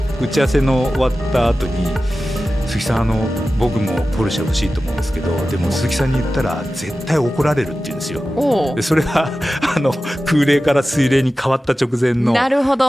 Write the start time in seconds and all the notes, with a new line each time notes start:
Already playing: A#1 C3 D#3 F3 G#3 D#4
0.08 D#3 G4 G#4 D5, muted conga, high conga, cabasa
0.19 low conga
0.34 G#3, high conga, cabasa
0.44 F1 F3 G4 G#4 D#5, kick, muted conga, cabasa
0.59 F3, cabasa
0.84 F1 G4 G#4 D#5, low conga, cabasa
0.94 kick, cross-stick, muted conga, cabasa
1.09 D#3, cabasa
1.20 A#1 D#3 G4 G#4 D#5
1.35 muted conga, high conga, low conga, cabasa
1.45 C4, kick, high conga, cabasa
1.60 F3 G4 G#4 D#5, cabasa
1.69 muted conga
1.85 F1 G4 G#4 D#5, cabasa
1.95 kick, cross-stick, cabasa
2.10 D#3 G4 G#4 D5, muted conga, cabasa
2.20 high conga
2.36 G#3, cabasa
2.45 C2 C3 G3 A#3 D#4 A#4 D5, kick, muted conga, cabasa
2.61 C3, cabasa
2.86 C2 D#4 A#4 D5, low conga, cabasa
2.96 kick, cross-stick, muted conga, cabasa
3.11 A#3, cabasa
3.21 F2 A#3 D#4 A#4 D5
3.36 muted conga, high conga, low conga, cabasa
3.46 G3, kick, cabasa
3.61 C3 D#4 A#4 D5, cabasa
3.72 muted conga
3.87 D#4 A#4 D5, cabasa
3.97 kick, cross-stick, high conga, cabasa
4.12 A#3 D#4 A#4 C5, muted conga, high conga, cabasa
4.22 low conga
4.37 D#3, high conga, cabasa
4.47 C2 C3 C4 D#4 A#4 D5, kick, muted conga, cabasa
4.62 C3, cabasa
4.73 kick
4.88 C2 D#4 A#4 D5, low conga, cabasa
4.98 kick, cross-stick, muted conga, cabasa
5.13 A#3, cabasa
5.23 F2 A#3 D#4 A#4 D5
5.38 muted conga, high conga, low conga, cabasa
5.48 G3, high conga, cabasa
5.63 C3 D#4 A#4 D5, cabasa
5.73 D#4 A#4 D5, muted conga
5.88 C2, high conga, cabasa
5.99 G1, cross-stick, cabasa
6.14 A#3 D#4 A#4 D5, cross-stick, muted conga, cabasa
6.24 D#4 A#4 C5, high conga
6.39 D#3, cabasa
6.49 C3 D#3 F3 G#3 D#4 G4 G#4 D#5, muted conga, cabasa
6.65 cabasa
6.90 F3 G4 G#4 D#5, low conga, cabasa
7.00 muted conga, cabasa
7.15 cabasa
7.25 F3 G4 G#4 D#5
7.40 muted conga, high conga, low conga, cabasa
7.51 cabasa
7.65 F3 G4 G#4 D#5, cabasa
7.76 muted conga
7.90 F3 G4 G#4 D#5, cabasa
8.01 high conga, cabasa
8.14 F3 G4 G#4 D5, muted conga, high conga, cabasa
8.25 low conga
8.40 high conga, cabasa
8.51 F3 G4 G#4 D#5, muted conga, cabasa
8.66 cabasa
8.91 F3 G4 G#4 D#5, low conga, cabasa
9.01 muted conga, cabasa
9.17 cabasa
9.26 F3 G4 G#4 D#5
9.41 muted conga, high conga, low conga, cabasa
9.52 high conga, cabasa
9.66 F3 G4 G#4 D#5, cabasa
9.78 muted conga
9.92 F3 G4 G#4 D#5, cabasa
10.02 cabasa
10.17 F3 G4 G#4 D5, muted conga, cabasa
10.27 high conga
10.43 cabasa
10.52 C3 G3 A#3 D#4 A#4 D5, muted conga, cabasa
10.68 cabasa
10.93 C3 D#4 A#4 D5, low conga, cabasa
11.03 muted conga, cabasa
11.19 cabasa